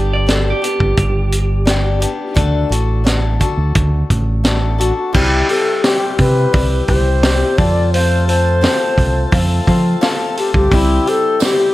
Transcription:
Already playing: fingered electric bass G1, steel-string acoustic guitar G3 B3 D4 G4, clean electric guitar G4
0.13 clean electric guitar D5
0.27 steel-string acoustic guitar G3 B3 D4 G4, clean electric guitar A4, snare, closed hi-hat
0.50 clean electric guitar G4
0.62 steel-string acoustic guitar G3 B3 D4 G4, closed hi-hat
0.66 clean electric guitar G4
0.80 fingered electric bass G1, kick
0.97 fingered electric bass G1, kick, closed hi-hat
1.32 closed hi-hat
1.65 steel-string acoustic guitar G3 B3 D4 G4, snare, closed hi-hat
2.00 steel-string acoustic guitar G3 B3 D4 G4, closed hi-hat
2.35 fingered electric bass D2, steel-string acoustic guitar D3 A3 D4 F#4 A4, kick, closed hi-hat
2.69 fingered electric bass A1, steel-string acoustic guitar D4 F#4 A4, closed hi-hat
3.04 steel-string acoustic guitar A3 D4 F#4 A4, snare, closed hi-hat
3.40 steel-string acoustic guitar D4 F#4 A4, kick, closed hi-hat
3.57 fingered electric bass D2
3.75 fingered electric bass D2, kick, closed hi-hat
4.10 fingered electric bass A1, kick, closed hi-hat
4.44 steel-string acoustic guitar A3 D4 F#4 A4, snare, closed hi-hat
4.78 steel-string acoustic guitar D4 F#4 A4, alto flute F#4, closed hi-hat
4.98 alto flute F#4
5.13 fingered electric bass C2, steel-string acoustic guitar C3 G3 C4 E4 G4, tonewheel organ G3 C4 E4 G4, alto flute E4, kick, crash
5.49 steel-string acoustic guitar C4 E4 G4, alto flute A4, open hi-hat
5.83 steel-string acoustic guitar C3 G3 C4 E4 G4, alto flute G4, snare, open hi-hat
6.18 fingered electric bass C3, alto flute B4, kick, open hi-hat
6.53 fingered electric bass C2, steel-string acoustic guitar G3 C4 E4 G4, kick, open hi-hat
6.87 fingered electric bass C2, steel-string acoustic guitar E4 G4, alto flute C5, kick, open hi-hat
6.92 steel-string acoustic guitar C4
7.23 steel-string acoustic guitar C3 G3 C4 E4 G4, snare, open hi-hat
7.58 fingered electric bass F2, tonewheel organ A3 C4 F4 A4, steel-string acoustic guitar C4 F4 A4, alto flute D5, kick, open hi-hat
7.93 steel-string acoustic guitar F3 C4 F4 A4, alto flute C5, open hi-hat
8.27 steel-string acoustic guitar C4 F4 A4, alto flute C5, open hi-hat
8.61 steel-string acoustic guitar F3 C4 F4 A4, snare, open hi-hat
8.97 fingered electric bass C2, kick, open hi-hat
9.31 fingered electric bass F2, steel-string acoustic guitar F3 C4 F4 A4, kick, open hi-hat
9.66 fingered electric bass F3, steel-string acoustic guitar C4 F4 A4, kick, open hi-hat
10.01 steel-string acoustic guitar F3 C4 F4 A4, snare, open hi-hat
10.35 steel-string acoustic guitar C4 F4 A4, alto flute G4, open hi-hat
10.54 fingered electric bass C2, alto flute G4, kick
10.71 fingered electric bass C2, steel-string acoustic guitar C3 G3 C4 E4 G4, tonewheel organ G3 C4 E4 G4, alto flute E4, kick, open hi-hat
11.06 steel-string acoustic guitar C4 E4 G4, alto flute A4, open hi-hat
11.39 steel-string acoustic guitar C3 G3 C4 E4 G4, snare, open hi-hat, tambourine
11.44 alto flute G4

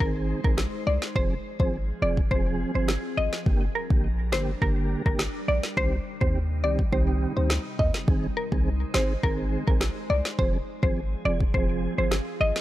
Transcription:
Already playing: ambient pad G#3 D#4 C5
0.00 808-style bass G#1, tonewheel organ D#3 C4 G#4, synth pluck A#4, kick
0.44 808-style bass A#1, tonewheel organ D#3 C4 G#4, synth pluck A#4, kick
0.58 cross-stick, snare
0.87 808-style bass C2, synth pluck D5
1.02 snare
1.15 808-style bass F1, tonewheel organ F3 C4 G#4, ambient pad F3 C4 G#4, synth pluck C5, kick
1.60 808-style bass G#1, tonewheel organ F3 C4 G#4, synth pluck C5, kick
2.02 808-style bass F1, tonewheel organ F3 C4 G#4, synth pluck D5
2.17 kick
2.31 808-style bass F1, tonewheel organ F3 C4 G#4, synth pluck C5, kick
2.75 808-style bass G1, tonewheel organ F3 C4 G#4, synth pluck C5
2.88 cross-stick, snare
3.17 808-style bass G#1, synth pluck D#5
3.33 snare
3.46 808-style bass G1, tonewheel organ D3 A#3 G4, ambient pad G3 D4 A#4, kick
3.75 synth pluck A#4
3.90 808-style bass A#1, tonewheel organ D3 A#3 G4, kick
4.32 808-style bass G1, tonewheel organ D3 A#3 G4, synth pluck C5, cross-stick, snare
4.61 808-style bass G1, tonewheel organ D3 A#3 G4, synth pluck A#4, kick
5.06 808-style bass G#1, tonewheel organ D3 A#3 G4, synth pluck A#4, kick
5.19 cross-stick, snare
5.48 808-style bass A#1, synth pluck D5
5.63 snare
5.77 808-style bass C2, ambient pad C3 G3 D#4, tonewheel organ D#3 C4 G4, synth pluck C5, kick
6.21 808-style bass D#2, tonewheel organ D#3 C4 G4, synth pluck C5, kick
6.63 808-style bass C2, tonewheel organ D#3 C4 G4, synth pluck D5
6.79 kick
6.92 808-style bass C2, tonewheel organ D#3 C4 G4, synth pluck C5, kick
7.36 808-style bass D2, tonewheel organ D#3 C4 G4, synth pluck C5
7.50 cross-stick, snare
7.79 808-style bass D#2, synth pluck D#5, kick
7.94 snare
8.08 808-style bass G#1, tonewheel organ D#3 C4 G#4, ambient pad G#3 D#4 C5, kick
8.37 synth pluck A#4
8.52 808-style bass C2, tonewheel organ D#3 C4 G#4, kick
8.94 808-style bass G#1, tonewheel organ D#3 C4 G#4, synth pluck C5, cross-stick, snare
9.23 808-style bass G#1, tonewheel organ D#3 C4 G#4, synth pluck A#4, kick
9.67 808-style bass A#1, tonewheel organ D#3 C4 G#4, synth pluck A#4, kick
9.81 cross-stick, snare
10.10 808-style bass C2, synth pluck D5
10.25 snare
10.39 808-style bass F1, tonewheel organ F3 C4 G#4, ambient pad F3 C4 G#4, synth pluck C5, kick
10.83 808-style bass G#1, tonewheel organ F3 C4 G#4, synth pluck C5, kick
11.25 808-style bass F1, tonewheel organ F3 C4 G#4, synth pluck D5
11.40 kick
11.54 808-style bass F1, tonewheel organ F3 C4 G#4, synth pluck C5, kick
11.98 808-style bass G1, tonewheel organ F3 C4 G#4, synth pluck C5
12.11 cross-stick, snare
12.40 808-style bass G#1, synth pluck D#5
12.56 snare

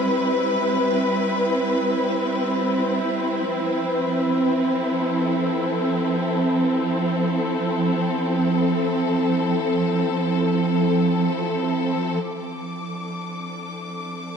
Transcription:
Already playing: string section G3 C4 E4 B4
3.52 string section F3
4.80 string section A4
12.22 violin section D6
12.77 string section D4

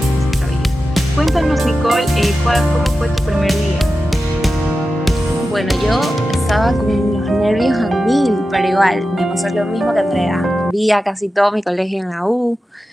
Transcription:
Already playing: analog synth pad A#2 D#3 C4 G4, grand piano D#3 A#3 D4 G4 G5
0.02 fingered electric bass C2, closed hi-hat
0.33 fingered electric bass C2, kick, closed hi-hat
0.65 fingered electric bass C2, kick, closed hi-hat
0.96 fingered electric bass C2, snare, closed hi-hat
1.27 fingered electric bass D2, grand piano D3 A3 C4 C5, analog synth pad F3 A3 F4, kick, closed hi-hat
1.38 grand piano C5 D5
1.45 grand piano C4
1.58 grand piano D4 D5, closed hi-hat
1.90 grand piano F4 F5, closed hi-hat
2.07 fingered electric bass D2, snare, closed hi-hat
2.23 fingered electric bass D2, snare, closed hi-hat
2.52 fingered electric bass D2, grand piano D4 D5, closed hi-hat
2.86 fingered electric bass D2, kick, closed hi-hat
3.18 fingered electric bass D2, kick, closed hi-hat
3.25 grand piano D#5
3.32 grand piano D4 D5
3.49 fingered electric bass D2, snare, closed hi-hat
3.79 fingered electric bass D#2, grand piano D#4 D#5, kick, closed hi-hat
4.12 fingered electric bass F1, grand piano D#3 A#3, analog synth pad D#3 A#3 C4, kick, snare, crash
4.44 fingered electric bass F1, grand piano D#3 A#3, kick, snare
5.07 fingered electric bass F1, grand piano D#3 A#3, kick, snare
5.39 analog synth pad D3
5.70 fingered electric bass A#1, grand piano D3 A#3 C4, kick, snare, crash
6.02 snare
6.18 high tom
6.33 mid tom
6.49 floor tom
6.64 grand piano F2 C3 G3 C4 C5, analog synth pad F3 G3 C4 G4
7.28 grand piano D#4 D#5
7.60 grand piano F4 F5
7.91 grand piano G4 G5
8.54 grand piano G4 G5
9.17 grand piano F4 F5
9.81 grand piano D4 D5
10.12 grand piano F2 C3 G3
10.44 grand piano C4 C5

